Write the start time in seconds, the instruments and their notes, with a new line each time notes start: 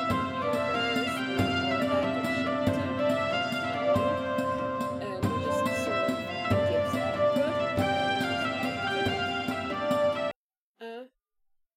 Already playing: oud E4, recorder E5, hurdy-gurdy E5
0.09 viola da gamba C3, oud C4, recorder C5, hurdy-gurdy C5, riq, frame drum
0.41 oud D4, hurdy-gurdy D5, recorder D5
0.53 oud E4, hurdy-gurdy E5, riq, frame drum
0.73 oud F4, recorder F5, hurdy-gurdy F5, frame drum
0.96 riq
1.05 oud E4, recorder E5, hurdy-gurdy E5
1.17 oud G4, hurdy-gurdy G5
1.37 oud F4, hurdy-gurdy F5, recorder F5, riq, frame drum
1.69 oud E4, recorder E5, hurdy-gurdy E5
1.80 oud D4, recorder D5, hurdy-gurdy D5, riq, frame drum
2.02 oud E4, recorder E5, hurdy-gurdy E5, frame drum
2.23 oud E4, recorder E5, riq
2.46 oud D4, hurdy-gurdy D5
2.66 oud C4, recorder C5, hurdy-gurdy C5, riq, frame drum
2.97 oud D4, recorder D5, hurdy-gurdy D5 E5
3.09 oud E4, hurdy-gurdy E5, recorder E5, riq, frame drum
3.31 oud F4, hurdy-gurdy F5, recorder F5, frame drum
3.52 riq
3.62 oud E4, hurdy-gurdy E5
3.73 oud D4, hurdy-gurdy D5
3.94 oud C4, hurdy-gurdy C5, recorder C5, riq, frame drum
4.17 riq
4.38 riq
4.58 frame drum
4.81 riq, frame drum
5.01 frame drum
5.23 viola da gamba C3, oud C4, recorder C5, hurdy-gurdy C5, riq, frame drum
5.30 recorder A#4
5.37 recorder C5
5.44 oud D4, riq
5.66 oud E4, hurdy-gurdy E5, riq, frame drum
5.86 oud E4, hurdy-gurdy E5, recorder F5, frame drum
5.91 recorder E5
6.07 oud E4, hurdy-gurdy E5, riq
6.27 oud F4, recorder F5, hurdy-gurdy F5
6.44 hurdy-gurdy E5
6.50 oud D4, recorder D5, hurdy-gurdy D5, riq, frame drum
6.72 recorder D5, riq, frame drum
6.93 oud E4, recorder E5, hurdy-gurdy E5, riq, frame drum
7.13 oud D4, recorder D5, hurdy-gurdy D5, frame drum
7.36 riq
7.55 oud E4
7.59 hurdy-gurdy E5
7.76 oud G4, recorder G5, riq, frame drum
7.81 hurdy-gurdy G5
7.97 oud G4, riq
8.20 oud F4, hurdy-gurdy F5, recorder G5, riq, frame drum
8.25 recorder F5
8.41 oud E4, recorder E5, hurdy-gurdy E5, frame drum
8.59 oud F4, recorder F5 G5
8.63 hurdy-gurdy F5, riq
8.82 oud G4, recorder G5
8.87 hurdy-gurdy G5
9.05 oud F4, recorder F5, hurdy-gurdy F5, riq, frame drum
9.13 recorder G5
9.18 recorder F5
9.26 oud F4, riq
9.48 oud E4, hurdy-gurdy E5, riq
9.70 oud D4, recorder D5, hurdy-gurdy D5, frame drum
9.91 oud D4, riq, frame drum
10.12 oud E4, hurdy-gurdy E5, riq, frame drum